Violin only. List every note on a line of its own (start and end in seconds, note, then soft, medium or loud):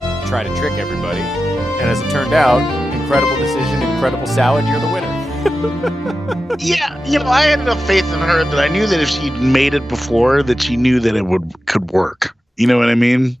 0.00 0.24 E5 medium
0.22 0.44 D5 medium
0.44 1.14 C5 loud
1.12 1.37 A4 loud
1.35 1.59 A#4 loud
1.58 2.02 C5 loud
2.03 2.27 D5 medium
2.26 2.49 C5 loud
2.48 2.71 F4 loud
2.70 2.92 G4 loud
2.93 3.16 A4 loud
3.14 3.38 C5 loud
3.36 3.58 A#4 loud
3.58 3.83 A4 loud
3.81 4.05 E4 loud
4.06 4.14 F4 medium
4.28 4.36 G4 medium
4.53 5.04 A4 loud
5.02 5.27 E4 medium
5.28 6.04 D4 medium
6.88 10.71 D5 medium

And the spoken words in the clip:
try to trick everybody. And as it turned out, incredible decision, incredible salad, you're the winner. Yeah, you know, I had enough faith in her that I knew that if she'd made it before, that she knew that it would could work. You know what I mean?